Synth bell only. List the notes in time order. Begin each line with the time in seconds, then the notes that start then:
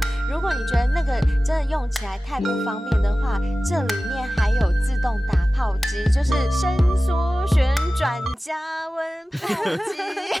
0.02 F6
0.51 G6
2.45 F6
3.90 G6
4.38 G6
5.84 A6
6.32 D6
7.77 E6
8.26 D6